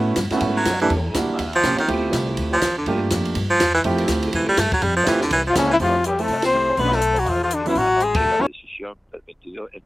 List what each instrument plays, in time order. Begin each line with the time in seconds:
Already playing: upright bass A2, grand piano A3 B3 C#4 E4 F#4
0.16 upright bass G2, kick, snare, hi-hat pedal, ride
0.30 grand piano A3 B3 C#4 E4 F#4, muted upright bass stroke, snare, ride
0.40 upright bass G#2, kick, ride
0.57 baritone saxophone F#3
0.65 upright bass F#2, kick, snare, hi-hat pedal, ride
0.80 baritone saxophone E3, grand piano G3 A#3 D4 E4 A4, ride
0.90 upright bass E2, kick, ride
1.14 upright bass D2, grand piano G3 A#3 D4 E4 F#4, kick, snare, hi-hat pedal, ride
1.29 muted upright bass stroke
1.39 upright bass D#2, kick, ride
1.53 baritone saxophone F3, ride
1.63 upright bass C2, grand piano A#3 C4 C#4 F4 G4, kick, snare, hi-hat pedal, ride
1.78 baritone saxophone D#3, muted upright bass stroke, ride
1.88 upright bass D2, grand piano A3 C4 E4 F4 G4, kick, ride
2.13 upright bass C2, kick, snare, hi-hat pedal, ride
2.37 upright bass D2, kick, ride
2.53 baritone saxophone F3
2.61 upright bass E2, kick, snare, hi-hat pedal, ride
2.78 baritone saxophone D3
2.86 upright bass G2, grand piano A3 A#3 D4 F4 G4, kick, ride
3.10 upright bass F2, kick, snare, hi-hat pedal, ride
3.25 ride
3.35 upright bass G2, kick, ride
3.50 baritone saxophone F3
3.60 upright bass E2, kick, snare, hi-hat pedal, ride
3.74 baritone saxophone E3, snare
3.84 upright bass F2, grand piano A3 C4 E4 F4 G4, kick, ride
3.98 ride
4.08 upright bass D2, kick, snare, hi-hat pedal, ride
4.22 ride
4.33 upright bass E2, baritone saxophone E3, kick, ride
4.48 baritone saxophone G3, muted upright bass stroke
4.57 upright bass G2, baritone saxophone A3, kick, snare, hi-hat pedal, ride
4.72 baritone saxophone F#3, muted upright bass stroke, kick, ride
4.82 upright bass F2, baritone saxophone G3, kick, ride
4.96 baritone saxophone F3
5.06 upright bass E2, baritone saxophone E3, grand piano A3 C4 E4 F4 G4, kick, snare, hi-hat pedal, ride
5.21 baritone saxophone D3, snare
5.31 upright bass C2, baritone saxophone E3, kick, ride
5.47 baritone saxophone F3, flugelhorn F4
5.55 upright bass C#2, baritone saxophone C#3, grand piano A#3 C4 C#4 E4 A4, flugelhorn C#4, kick, snare, hi-hat pedal, ride
5.71 baritone saxophone E3, flugelhorn E4
5.80 upright bass F2, baritone saxophone F3, grand piano A3 C4 E4 G4, flugelhorn F4, kick, open hi-hat
6.04 baritone saxophone G3, flugelhorn G4, closed hi-hat
6.18 grand piano A3 C4 E4 A4, baritone saxophone A3, flugelhorn A4, open hi-hat
6.28 upright bass C2, kick, open hi-hat
6.42 baritone saxophone C4, snare, ride
6.46 flugelhorn C5
6.54 grand piano A3 C4 E4 G4
6.77 upright bass B1, grand piano A3 C#4 D4 F#4, baritone saxophone B3, kick, open hi-hat
6.81 flugelhorn B4
6.92 baritone saxophone A3, flugelhorn A4, snare
7.01 closed hi-hat
7.16 baritone saxophone F#3, flugelhorn F#4, open hi-hat
7.26 upright bass E2, baritone saxophone F3, flugelhorn F4, kick, open hi-hat
7.43 baritone saxophone F3, flugelhorn F4
7.51 baritone saxophone D3, flugelhorn D4, closed hi-hat
7.66 baritone saxophone E3, grand piano F#3 B3 C#4 E4, flugelhorn E4, open hi-hat
7.75 upright bass A1, baritone saxophone F#3, flugelhorn F#4, kick, open hi-hat
8.00 baritone saxophone G#3, flugelhorn G#4, closed hi-hat
8.14 baritone saxophone A3, flugelhorn A4, kick, ride
8.25 upright bass E2
8.39 grand piano F#3 B3 C#4 E4, baritone saxophone C#4, flugelhorn C#5